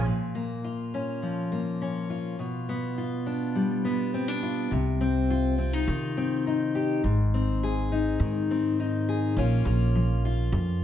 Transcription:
0.06 steel-string acoustic guitar A#2
0.35 steel-string acoustic guitar A#3
0.64 steel-string acoustic guitar F4
0.94 steel-string acoustic guitar C#4
1.22 steel-string acoustic guitar F3
1.52 steel-string acoustic guitar A#3
1.82 steel-string acoustic guitar C#4
2.10 steel-string acoustic guitar F4
2.39 steel-string acoustic guitar B2
2.69 steel-string acoustic guitar B3
2.98 steel-string acoustic guitar F4
3.26 steel-string acoustic guitar D4
3.55 steel-string acoustic guitar G3
3.85 steel-string acoustic guitar B3
4.14 steel-string acoustic guitar C4
4.28 steel-string acoustic guitar D4
4.43 steel-string acoustic guitar F4
4.71 upright bass C2, steel-string acoustic guitar C3
5.01 steel-string acoustic guitar C4
5.30 steel-string acoustic guitar F4
5.58 steel-string acoustic guitar C4
5.73 steel-string acoustic guitar D#4
5.88 upright bass C3, steel-string acoustic guitar D#3
6.17 steel-string acoustic guitar C4
6.47 steel-string acoustic guitar D#4
6.75 steel-string acoustic guitar G4
7.04 upright bass G#1, steel-string acoustic guitar G#2
7.34 steel-string acoustic guitar C4
7.63 steel-string acoustic guitar G#4
7.92 steel-string acoustic guitar D#4
8.20 upright bass G#2, steel-string acoustic guitar D#3
8.51 steel-string acoustic guitar C4
8.80 steel-string acoustic guitar D#4
9.09 steel-string acoustic guitar G#4
9.36 upright bass A#1, steel-string acoustic guitar A#2 A#3 C#4 F4
9.65 upright bass A#1, steel-string acoustic guitar A#3
9.96 steel-string acoustic guitar F3
10.25 steel-string acoustic guitar F4
10.52 upright bass F2, steel-string acoustic guitar F2

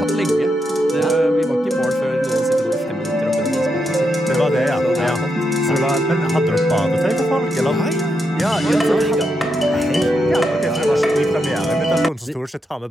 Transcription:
Already playing: ambient pad E3 A3 D4, soft synth lead B4
0.09 synth pluck D4, soft synth lead G4, closed hi-hat
0.25 closed hi-hat
0.29 synth pluck F#4, soft synth lead A4, closed hi-hat
0.49 synth pluck F#3
0.62 closed hi-hat
0.66 closed hi-hat
0.69 synth pluck F#3, closed hi-hat
0.76 closed hi-hat
0.90 synth pluck B3, soft synth lead B4, closed hi-hat
1.02 synth pluck F#3, closed hi-hat
1.10 closed hi-hat
1.23 synth pluck D4
1.30 synth pluck F#3
1.43 synth pluck B3, closed hi-hat
1.63 synth pluck A3
1.71 soft synth lead C5, closed hi-hat
1.83 synth pluck F#3, closed hi-hat
1.91 ambient pad D3, closed hi-hat
2.04 ambient pad G3, synth pluck A3
2.11 synth pluck E3
2.24 closed hi-hat
2.29 ambient pad C4, synth pluck C4, closed hi-hat
2.32 closed hi-hat
2.36 closed hi-hat
2.38 closed hi-hat
2.52 synth pluck E4, ambient pad A4, closed hi-hat
2.58 closed hi-hat
2.64 synth pluck F4
2.71 synth pluck E3, ambient pad F4, soft synth lead D5, closed hi-hat
2.92 synth pluck E3
3.05 closed hi-hat
3.13 synth pluck A3
3.25 synth pluck E3
3.33 closed hi-hat
3.46 synth pluck C4, closed hi-hat
3.53 soft synth lead C5, closed hi-hat
3.66 synth pluck E4, soft synth lead D5
3.74 synth pluck F4
3.86 synth pluck E3, closed hi-hat
3.94 soft synth lead C5, closed hi-hat
4.06 synth pluck E3
4.14 closed hi-hat
4.27 synth pluck A3, closed hi-hat
4.34 synth pluck E3, soft synth lead B4, closed hi-hat
4.47 soft synth lead A4
4.55 synth pluck C4, soft synth lead C5
4.67 closed hi-hat
4.75 synth pluck E4
4.88 synth pluck F4
4.95 synth pluck E3, closed hi-hat
5.08 closed hi-hat
5.15 synth pluck E3, closed hi-hat
5.36 synth pluck A3, soft synth lead F4
5.48 synth pluck E3, closed hi-hat
5.56 closed hi-hat
5.68 synth pluck C4
5.76 soft synth lead G4, closed hi-hat
5.89 synth pluck E4, closed hi-hat
5.94 synth pluck F4, closed hi-hat
5.97 closed hi-hat
6.09 synth pluck E3
6.29 synth pluck E3, closed hi-hat
6.37 soft synth lead A4
6.50 synth pluck A3, soft synth lead B4
6.57 synth pluck E3, closed hi-hat
6.70 closed hi-hat
6.78 synth pluck C4, soft synth lead C5, closed hi-hat
6.98 synth pluck E4, closed hi-hat
7.10 synth pluck F4, closed hi-hat
7.18 synth pluck E3, soft synth lead A4, closed hi-hat
7.38 synth pluck E3
7.51 closed hi-hat
7.53 closed hi-hat
7.55 closed hi-hat
7.57 closed hi-hat
7.59 synth pluck A3, soft synth lead G4, closed hi-hat
7.71 synth pluck E3
7.79 synth pluck G3
7.92 synth pluck F4, closed hi-hat
7.99 synth pluck E3, closed hi-hat
8.12 synth pluck F4
8.20 closed hi-hat
8.32 synth pluck F3
8.40 sub bass G1, ambient pad E3, synth pluck F#3, kick, closed hi-hat, crash
8.52 claves
8.60 ambient pad A3, synth pluck D4
8.73 closed hi-hat
8.80 synth pluck F#4, soft synth lead A4, snare, closed hi-hat, claves
8.92 ambient pad D4 G4, synth pluck G4
9.01 synth pluck F#3, closed hi-hat, cabasa
9.13 closed hi-hat
9.21 synth pluck F#3, soft synth lead E5, closed hi-hat, claves
9.41 synth pluck B3, kick, snare, closed hi-hat
9.54 synth pluck F#3, ambient pad B4, closed hi-hat
9.61 soft synth lead D5, closed hi-hat, claves
9.74 synth pluck D4
9.82 closed hi-hat
9.94 synth pluck F#4, closed hi-hat, claves
10.02 synth pluck G4, soft synth lead B4, kick, closed hi-hat
10.14 synth pluck F#3
10.22 kick
10.25 kick
10.28 kick
10.31 synth pluck F#3, kick, closed hi-hat, claves
10.42 soft synth lead D5, snare, closed hi-hat
10.55 synth pluck B3
10.63 synth pluck F#3, closed hi-hat
10.75 closed hi-hat, claves
10.83 synth pluck D4, soft synth lead A4, closed hi-hat
10.95 kick
11.03 synth pluck F#4, snare, cabasa, claves
11.10 closed hi-hat
11.16 synth pluck G4, closed hi-hat
11.24 synth pluck F#3, closed hi-hat
11.44 synth pluck F#3, closed hi-hat, claves
11.56 closed hi-hat, cabasa
11.60 soft synth lead E5, closed hi-hat, cabasa
11.64 synth pluck B3, kick, cabasa
11.70 cabasa
11.77 synth pluck F#3
11.84 claves
11.97 synth pluck D4, closed hi-hat
12.05 snare, closed hi-hat

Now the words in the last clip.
satt lenge. Det, Vi var ikke i mål før noen hadde sittet over fem minutter oppi den isbøtta si. Det var det, ja. Så det ja. var kaldt. Så det var, men hadde dere badetøy til folk? Eller? Ja, ja, ja. Ja, ja, Ordna og rigga. Hekkan! Ok, Ja, Så det var ja, ikke i premiereinvitasjonen så sto det ikke 'ta med